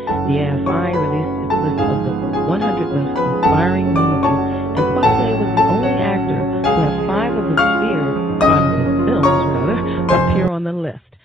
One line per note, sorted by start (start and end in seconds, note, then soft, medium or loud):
0.00 0.10 F#2 soft
0.00 0.14 F#3 soft
0.00 0.14 A3 soft
0.00 0.14 C#4 soft
0.00 0.14 F#4 medium
0.00 0.14 B4 soft
0.00 0.14 C#5 soft
0.00 0.09 F#5 medium
0.00 0.14 B5 medium
0.07 1.76 F#1 soft
0.07 1.76 F#2 soft
0.07 0.63 A4 soft
0.07 0.63 F#5 soft
0.07 0.67 A5 medium
0.25 0.48 F#3 soft
0.39 0.63 A3 soft
0.53 0.77 C#4 soft
0.66 0.91 F#4 soft
0.66 0.94 C#5 medium
0.66 0.96 C#6 medium
0.82 1.05 C#4 soft
0.93 1.19 A3 soft
0.93 1.48 B4 medium
0.93 1.52 B5 medium
1.10 1.33 F#4 soft
1.24 1.47 C#4 soft
1.38 1.61 A3 soft
1.50 1.75 F#3 soft
1.50 1.78 A4 medium
1.50 1.80 A5 medium
1.67 1.81 C#3 soft
1.78 3.41 G#1 soft
1.78 3.41 G#2 soft
1.78 2.31 G#4 medium
1.78 2.31 F5 medium
1.78 2.32 G#5 medium
1.94 2.17 F3 soft
2.08 2.31 B3 soft
2.22 2.44 C#4 soft
2.33 2.58 F4 soft
2.33 2.60 G#4 medium
2.33 2.60 G#5 medium
2.49 2.72 C#4 soft
2.61 2.85 B3 soft
2.61 3.14 G#4 medium
2.61 3.13 F5 medium
2.61 3.17 G#5 medium
2.77 2.99 F4 soft
2.91 3.13 C#4 soft
3.05 3.27 B3 soft
3.16 3.40 F3 soft
3.16 3.43 B4 medium
3.16 3.44 B5 medium
3.32 3.46 G#3 soft
3.43 5.02 F#1 medium
3.43 5.02 F#2 medium
3.43 3.95 A4 medium
3.43 3.95 F#5 medium
3.43 3.98 A5 medium
3.59 3.81 F#3 soft
3.72 3.94 A3 soft
3.86 4.08 C#4 soft
3.96 4.20 F#4 soft
3.96 4.23 D5 medium
3.96 4.24 D6 medium
4.12 4.34 C#4 soft
4.23 4.47 A3 soft
4.23 4.75 C#5 medium
4.23 4.75 A5 medium
4.23 4.78 C#6 medium
4.38 4.60 F#4 soft
4.52 4.74 C#4 soft
4.66 4.87 A3 medium
4.77 5.01 F#3 soft
4.77 5.03 B4 medium
4.77 5.05 B5 medium
4.92 5.06 C#3 soft
5.03 6.63 A1 medium
5.03 6.64 A2 medium
5.03 5.55 A4 medium
5.03 5.55 F#5 medium
5.03 5.56 A5 loud
5.18 5.40 F#3 soft
5.32 5.54 C#4 medium
5.45 5.67 F#3 medium
5.57 5.81 C#4 soft
5.57 5.84 A4 medium
5.57 5.85 A5 loud
5.72 5.94 F#3 soft
5.83 6.07 C#4 medium
5.83 6.10 F#4 medium
5.83 6.10 C#5 medium
5.83 6.12 F#5 medium
5.98 6.21 F#3 medium
6.13 6.35 C#4 medium
6.26 6.49 F#3 medium
6.40 6.62 C#4 medium
6.53 6.68 F#3 soft
6.64 8.38 C#2 medium
6.64 7.55 G#4 medium
6.64 7.55 F5 medium
6.64 7.58 G#5 loud
6.82 7.07 F3 soft
6.98 7.23 G#3 medium
7.13 7.39 C#4 medium
7.29 7.54 F4 medium
7.44 7.69 C#4 medium
7.57 7.83 G#3 medium
7.57 8.38 F5 medium
7.57 8.38 C#6 medium
7.57 8.42 F6 loud
7.74 7.96 F4 medium
7.88 8.10 C#4 medium
8.02 8.24 G#3 medium
8.15 8.37 F3 medium
8.29 8.43 G#2 soft
8.41 10.07 F#1 medium
8.41 10.07 F#2 medium
8.41 9.22 D#5 medium
8.41 9.26 D#6 loud
8.57 8.79 F3 soft
8.71 8.94 A#3 medium
8.86 9.08 C#4 medium
8.99 9.21 F4 medium
9.12 9.35 A#4 medium
9.23 9.49 F4 medium
9.23 10.07 C#5 medium
9.23 10.06 A#5 medium
9.23 10.10 C#6 loud
9.39 9.62 C#4 medium
9.54 9.76 A#3 medium
9.68 9.91 F3 medium
9.83 10.06 C#3 medium
9.97 10.11 F3 medium
10.09 10.48 F1 medium
10.09 10.48 F2 medium
10.09 10.48 C5 medium
10.09 10.48 G#5 medium
10.09 10.48 C6 loud
10.26 10.48 F3 soft
10.41 10.48 G#3 soft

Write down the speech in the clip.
the AFI released its list of the 100 most inspiring movies, and Poitier was the only actor to have five of his fear, five of his films rather appear on the list.